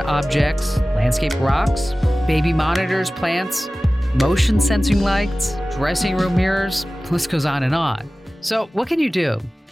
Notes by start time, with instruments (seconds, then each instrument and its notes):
Already playing: 808-style bass F#1, string section F#3 C#4 F4 G#4 A#4, fm electric piano C#4 F4 G#4 A#4, soft synth lead C#5
0.23 soft synth lead D#5, closed hi-hat
0.40 808-style bass F#1, kick
0.58 closed hi-hat
0.77 808-style bass F#1, kick
1.29 808-style bass F#2, fm electric piano C#4 F4 G#4 C#5, soft synth lead F5, finger snap, closed hi-hat
1.49 808-style bass F#1, kick
1.65 808-style bass F#1, fm electric piano C#4 F4 G#4 A#4, kick, closed hi-hat
1.87 soft synth lead F#5
2.01 808-style bass B1, string section D3 B3 C#5, fm electric piano C#4 D4 F#4, kick
2.05 fm electric piano B4
2.75 808-style bass B2, finger snap
3.84 808-style bass B1, kick
4.18 fm electric piano C#4 D4 F#4 B4, finger snap
4.38 808-style bass B1, kick
4.54 808-style bass B1, fm electric piano C#4 D4 F#4 B4
4.85 fm electric piano C#4
4.90 808-style bass F#1, fm electric piano F3, string section F3 C#4 G#4 A#4, soft synth lead F#5, kick, crash
4.95 fm electric piano G#4
5.00 fm electric piano A#4
6.01 snare
6.19 snare
6.37 kick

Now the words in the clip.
objects, landscape rocks, baby monitors, plants, motion sensing lights, dressing room mirrors, the list goes on and on. So, what can you do?